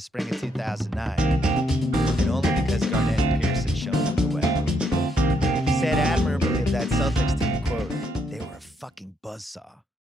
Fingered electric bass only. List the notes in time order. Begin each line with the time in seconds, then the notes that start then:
1.18 C2
1.56 C3
1.93 A#1
2.18 F2
2.57 C2
2.93 A#1
3.18 D2
3.56 A1
3.93 D3
4.06 muted fingered electric bass stroke
4.18 D3
4.55 D2
4.92 F2
5.17 C2
5.55 C3
5.92 A#1
6.17 F2
6.54 C2
6.91 A#1
7.16 D2
7.54 A1
7.90 D3
8.02 muted fingered electric bass stroke
8.15 D3
8.52 D2
8.90 F2